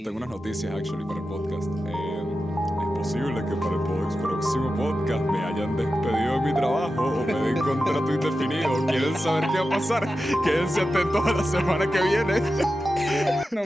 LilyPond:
<<
  \new Staff \with { instrumentName = "Synth bell" } { \time 4/4 \key f \dorian \tempo 4 = 143 r8 c'''8 r4 d'''8 c'''8 r4 | r8 bes''8 r4 aes''8 bes''8 r4 | r8 c'''8 r4 d'''8 c'''8 r4 | r8 bes''8 r4 aes''8 g''4 f''8 |
r8 c'''8 r4 d'''8 c'''8 r4 | r8 bes''8 r4 aes''8 bes''8 r4 | r8 c'''8 r4 d'''8 c'''8 r4 | r8 bes''8 r4 aes''8 g''4 f''8 | }
  \new Staff \with { instrumentName = "Analog synth pad" } { \clef bass \time 4/4 \key f \dorian << { <ees g'>1~ | <ees g'>1~ | <ees g'>1~ | <ees g'>1~ |
<ees g'>1~ | <ees g'>1 | <d g'>1~ | <d g'>1 | } \\ { <f, aes>1~ | <f, aes>1~ | <f, aes>1~ | <f, aes>1 |
<aes, c'>1~ | <aes, c'>1 | <ees, f'>1~ | <ees, f'>1 | } >> }
>>